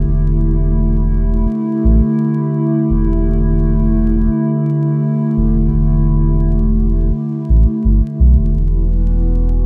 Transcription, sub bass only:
0.08 E1
1.84 A1
2.90 E1
5.37 E1
5.73 E1
7.49 A1
7.85 G1
8.20 B1
8.38 E1
8.55 E1

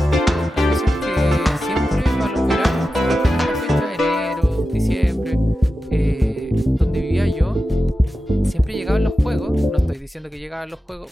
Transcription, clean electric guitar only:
0.12 C4 F4 A4
0.27 C4 F4 A4
0.42 muted clean electric guitar stroke
0.57 muted clean electric guitar stroke
0.72 C4 F4 A4
0.87 C4 F4 A4
1.02 muted clean electric guitar stroke
1.16 muted clean electric guitar stroke
1.31 C4 F4 A4
1.46 muted clean electric guitar stroke
1.61 muted clean electric guitar stroke
1.76 C4 F4 A4
1.91 muted clean electric guitar stroke
2.05 B3 E4 G4
2.20 muted clean electric guitar stroke
2.35 muted clean electric guitar stroke
2.50 B3 E4 G4
2.65 B3 E4 G4
2.80 muted clean electric guitar stroke
2.95 muted clean electric guitar stroke
3.10 B3 E4 G4
3.25 B3 D4 G#4
3.40 muted clean electric guitar stroke
3.54 muted clean electric guitar stroke
3.69 B3 D4 G#4
4.43 muted clean electric guitar stroke
4.58 C4 G4 A4
4.73 C4 G4 A4
4.88 muted clean electric guitar stroke
5.03 muted clean electric guitar stroke
5.18 muted clean electric guitar stroke
5.47 muted clean electric guitar stroke
5.62 muted clean electric guitar stroke
5.77 muted clean electric guitar stroke
5.91 C4 G4 A4
6.06 C4 G4 A4
6.36 C4 G4 A4
6.51 C4 G4 A4
6.66 muted clean electric guitar stroke
6.81 muted clean electric guitar stroke
6.96 C4 E4 A4
7.11 C4 E4 A4
7.40 muted clean electric guitar stroke
7.55 C4 E4 A4
7.70 muted clean electric guitar stroke
7.85 muted clean electric guitar stroke
8.14 muted clean electric guitar stroke
8.29 C4 E4 A4
8.44 muted clean electric guitar stroke
8.59 muted clean electric guitar stroke
8.74 C4 E4 A4
8.89 C4 E4 A4
9.03 muted clean electric guitar stroke
9.18 muted clean electric guitar stroke
9.33 C4 F4 A4
9.48 C4 F4 A4
9.63 muted clean electric guitar stroke
9.78 muted clean electric guitar stroke

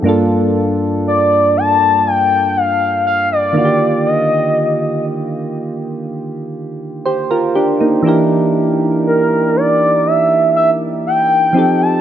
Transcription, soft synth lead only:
1.07 D5
1.57 A5
2.07 G5
2.57 F5
3.07 F5
3.32 D5
4.07 D#5
9.07 A#4
9.56 D5
10.07 E5
10.56 E5
11.07 G5
11.82 A5

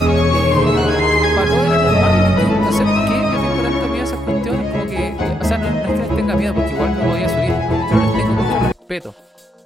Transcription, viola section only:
Already playing: C#4 G#4
0.54 D#4 G#4
1.46 C#4
1.91 A4
2.37 E4
2.84 C4 D#4
3.32 C#4 E4
4.27 G#3 E4
4.50 G#3 E4
4.73 G#3 E4
4.96 G#3 E4
5.20 G#3 D#4
5.42 G#3 D#4
5.65 G#3 D#4
5.87 G#3 D#4
6.09 G#3 E4
6.32 G#3 E4
6.55 G#3 E4
6.78 G#3 E4
7.01 E3 E4
7.24 E3 E4
7.48 E3 E4
7.69 E3 E4
7.92 E3 A3
8.14 E3 E4
8.25 E3 A3
8.37 D#3 A3
8.49 D#3 B3
8.61 D#3 F#3

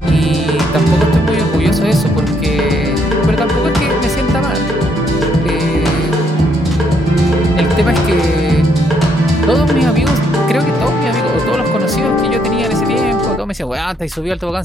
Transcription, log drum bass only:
0.07 E2
0.86 D2
1.13 E2
1.54 E2
2.18 A1
2.44 A1
2.97 A1
3.50 A1
3.76 A1
4.02 G1
4.29 A1
5.08 G1
5.34 A1
5.75 A1
6.39 D2
6.65 D2
7.18 D2
7.71 D2
7.97 D2
8.23 C2
8.49 E2
9.29 D2
9.55 E2
9.96 E2

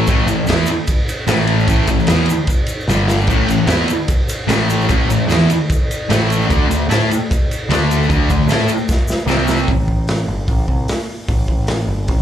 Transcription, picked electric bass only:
0.08 A1
0.26 A1
0.46 E2
1.27 A1
1.68 A1
1.88 A1
2.08 E2
2.88 G1
3.27 A1
3.48 A1
3.67 E2
4.47 A1
4.89 A1
5.08 A1
5.28 E2
6.10 A1
6.50 D2
6.69 D2
6.90 A2
7.69 D2
8.10 D2
8.30 D2
8.48 A2
9.26 C2
9.68 A1
10.28 G1
10.48 A1
10.68 C2
11.29 A1
11.87 G1
12.08 A1

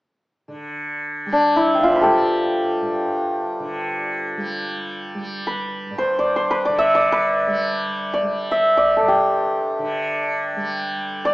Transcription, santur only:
1.33 D4
1.56 E4
1.75 G5
1.79 F5
1.83 F4 D5 E5
1.92 C5
1.96 B4
2.01 G4 A4
5.47 B4
5.98 C5
6.19 D5
6.36 C5
6.51 B4
6.65 D5
6.78 E5
6.95 D5
7.12 B4
8.14 D5
8.51 E5
8.77 D5
8.97 A4
9.08 G4
11.25 D5

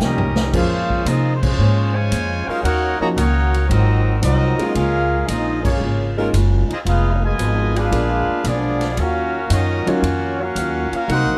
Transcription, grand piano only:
Already playing: F3 G3 C#4 G5
0.53 F3 A#3 C#4 G#4 C5
3.02 F3 A#3 C#4 D#4 F#4
4.59 G#3 A#3 C#4 D#4 F4
6.17 G#3 A#3 C#4 D#4 F4
7.91 G#3 A#3 B3 D4 F4
9.87 F#3 C#4 D#4 F4 A#4
11.10 A#3 C4 D#4 F#4 A#4

